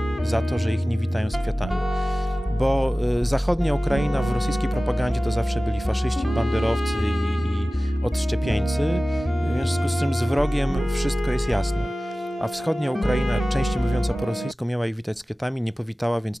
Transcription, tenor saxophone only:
0.00 0.20 G#4 loud
0.19 0.93 D#4 medium
1.33 1.49 F4 medium
1.70 2.50 F#4 loud
3.60 3.98 F4 medium
3.97 4.75 F#4 loud
4.73 5.12 D#4 medium
5.11 5.88 F4 medium
5.86 6.22 F#4 medium
6.24 7.80 G#4 loud
8.12 9.28 D#4 medium
9.26 10.42 F4 loud
10.40 10.80 F#4 medium
10.79 11.52 G#4 medium
11.53 12.91 F4 medium
12.94 13.04 G4 medium
13.02 13.41 G#4 loud
13.40 13.78 F#4 loud
13.77 14.07 F4 medium
14.08 14.17 D4 medium
14.15 14.51 D#4 medium

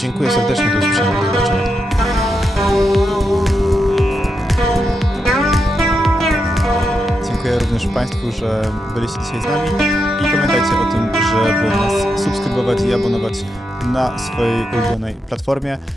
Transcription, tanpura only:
0.00 0.77 G2 medium
0.00 1.37 D3 medium
0.00 0.14 G3 medium
0.14 2.00 G3 medium
0.77 3.24 G2 medium
1.37 3.85 D3 medium
2.00 2.61 G3 medium
2.61 4.74 G3 medium
3.24 5.96 G2 medium
3.85 4.11 D3 medium
4.11 6.58 D3 soft
4.74 5.34 G3 medium
5.34 7.20 G3 medium
5.96 8.45 G2 medium
6.58 9.08 D3 medium
7.20 7.83 G3 medium
7.83 9.71 G3 medium
8.45 10.92 G2 medium
9.08 11.55 D3 medium
9.71 10.33 G3 medium
10.33 12.17 G3 medium
10.93 13.40 G2 medium
11.55 14.01 D3 medium
12.17 12.78 G3 medium
12.78 14.88 G3 medium
13.40 14.94 G2 medium
14.01 14.27 D3 medium
14.27 14.94 D3 medium
14.88 14.94 G3 medium

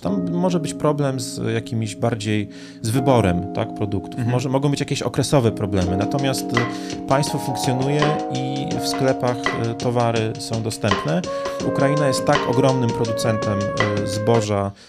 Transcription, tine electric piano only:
0.02 2.88 A#2 medium
0.02 2.89 F3 medium
0.02 2.89 C4 medium
0.02 2.90 C#4 medium
0.07 2.91 G#4 medium
0.07 2.92 D#5 medium
2.92 5.41 F3 medium
2.92 5.42 C4 medium
2.92 5.43 D#4 medium
2.97 5.44 G#4 medium
2.97 5.45 F5 medium
5.46 5.82 F3 soft
5.46 5.83 C4 soft
5.46 5.83 D#4 soft
5.46 5.84 G#4 soft
5.46 5.84 D#5 soft
5.81 7.94 F#3 medium
5.81 7.95 C#4 medium
5.81 7.96 D#4 medium
5.85 7.97 G#4 medium
5.85 6.91 A#4 medium
5.85 6.91 F5 medium
7.12 7.27 F5 soft
7.12 7.27 A#5 soft
7.29 7.47 D#5 soft
7.29 7.47 G#5 medium
7.49 7.64 C#5 soft
7.49 7.63 F#5 medium
7.66 7.83 C5 medium
7.66 7.83 F5 medium
7.85 8.01 A#4 soft
7.85 8.18 D#5 soft
8.00 8.72 G#3 medium
8.00 8.72 D#4 medium
8.00 8.72 A#4 medium
8.00 8.73 C5 medium
8.00 8.73 F#5 medium
8.70 11.56 C#3 medium
8.70 11.57 C#4 medium
8.70 11.58 A#4 medium
8.75 11.58 D#5 medium
8.75 11.59 F5 medium
11.59 14.44 A#2 medium
11.59 14.44 F3 medium
11.59 14.44 C#4 medium
11.59 14.44 G#4 soft
11.65 14.44 A#4 soft
11.65 14.44 D#5 medium

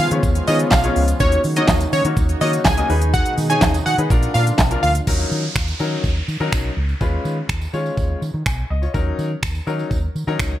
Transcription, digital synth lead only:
0.48 0.58 D#5 medium
0.72 1.06 F5 medium
1.20 1.41 C#5 loud
1.57 1.77 D#5 medium
1.93 2.03 C#5 medium
2.41 2.51 D#5 medium
2.65 2.99 G#5 loud
3.14 3.34 F#5 loud
3.50 3.70 G#5 medium
3.86 3.96 F#5 medium
4.34 4.45 F5 medium
4.83 4.93 F5 medium

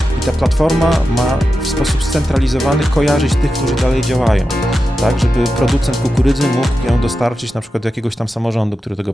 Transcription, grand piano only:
0.00 0.66 G3 medium
0.00 0.67 A#3 medium
0.00 0.67 D#4 medium
0.00 0.67 G4 loud
0.68 1.38 G3 medium
0.68 1.38 A#3 medium
0.68 1.38 D#4 medium
0.68 1.39 G4 loud
1.40 2.57 G3 medium
1.40 2.57 A#3 medium
1.40 2.57 D#4 medium
1.40 2.58 G4 loud
2.59 3.28 G3 loud
2.59 3.28 A#3 medium
2.59 3.29 D#4 medium
2.59 3.29 G4 loud
3.30 4.47 F3 medium
3.30 4.48 A#3 medium
3.30 4.48 C#4 medium
3.30 4.48 F4 loud
4.49 5.19 F3 loud
4.49 5.19 A#3 medium
4.49 5.19 C#4 medium
4.49 5.20 F4 loud
5.21 6.38 F3 medium
5.21 6.38 A#3 medium
5.21 6.38 C#4 medium
5.21 6.39 F4 loud
6.40 6.85 F3 loud
6.40 6.88 A#3 medium
6.40 6.89 C#4 medium
6.40 6.89 F4 loud
6.87 7.05 F3 medium
6.87 7.06 G#3 medium
6.87 7.07 C4 medium
6.87 7.07 F4 medium

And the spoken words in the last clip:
I ta platforma ma w sposób scentralizowany kojarzyć tych, którzy dalej działają, tak, żeby producent kukurydzy mógł ją dostarczyć na przykład do jakiegoś tam samorządu, który tego